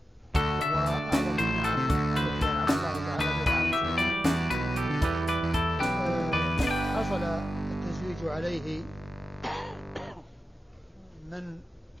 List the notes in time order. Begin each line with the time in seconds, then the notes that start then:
0.34 D2 D3 F#4 A4, kick, closed hi-hat
0.61 A4 E5, closed hi-hat
0.74 D2
0.86 A3 D5, closed hi-hat
1.12 D2 F#4, snare, closed hi-hat
1.38 A1 A2 C5, closed hi-hat
1.64 A4 C5, closed hi-hat
1.77 C3
1.89 D2 D3 F#4, kick, closed hi-hat
2.16 B4 C5, closed hi-hat
2.29 D2
2.41 A4, kick, closed hi-hat
2.67 F#2 F#4, snare, closed hi-hat
2.94 D3, closed hi-hat
3.18 D2 B4, closed hi-hat
3.46 E2 E3 F#4 B4, kick, closed hi-hat
3.73 G4 E5, closed hi-hat
3.84 E2
3.97 G3 D5, closed hi-hat
4.24 E2 F#4, snare, closed hi-hat
4.50 B1 B2 B4, closed hi-hat
4.76 G4 A4, closed hi-hat
4.90 D3
5.01 E2 E3 E4 G4 B4, kick, closed hi-hat
5.27 B4 D5, closed hi-hat
5.43 E2
5.54 E4 A4, kick, closed hi-hat
5.80 B1 G4 B4, snare
6.06 E3, high tom
6.20 mid tom
6.32 E2 B4 D5, mid tom
6.58 G1 G2, kick, snare, open hi-hat
6.63 B3 B4
6.67 D4 D5 G5
6.79 B4